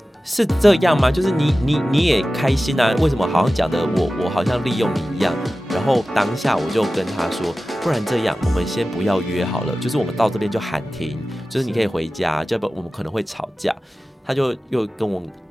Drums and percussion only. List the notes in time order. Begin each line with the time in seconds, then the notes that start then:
0.50 kick, snare, closed hi-hat
0.74 closed hi-hat
0.99 kick, snare, closed hi-hat
1.24 closed hi-hat
1.49 kick, snare, closed hi-hat
1.74 closed hi-hat
1.98 kick, snare, closed hi-hat
2.23 closed hi-hat
2.48 kick, snare, closed hi-hat
2.73 closed hi-hat
2.97 kick, snare, closed hi-hat
3.22 closed hi-hat
3.47 kick, snare, closed hi-hat
3.72 closed hi-hat
3.96 kick, snare, closed hi-hat
4.21 closed hi-hat
4.46 kick, snare, closed hi-hat
4.71 snare, open hi-hat
4.96 kick, snare, closed hi-hat
5.21 snare, open hi-hat
5.45 kick, snare, closed hi-hat
5.70 snare, open hi-hat
5.95 kick, snare, closed hi-hat
6.20 snare, open hi-hat
6.45 kick, snare, closed hi-hat, shaker
6.58 snare, shaker
6.69 snare, open hi-hat, shaker
6.83 snare, shaker
6.94 kick, snare, closed hi-hat, shaker
7.07 snare, shaker
7.19 snare, open hi-hat, shaker
7.32 snare, shaker
7.44 kick, snare, closed hi-hat, shaker
7.57 snare, shaker
7.69 snare, open hi-hat, shaker
7.82 snare, shaker
7.93 snare, closed hi-hat, shaker
8.07 snare, shaker
8.18 open hi-hat, shaker
8.31 shaker
8.43 kick, crash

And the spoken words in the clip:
是这样吗？就是你你你也开心啊？为什么好像讲的我我好像利用你一样？然后当下我就跟他说，不然这样，我们先不要约好了，就是我们到这边就喊停，就是你可以回家，要不我们可能会吵架。他就又跟我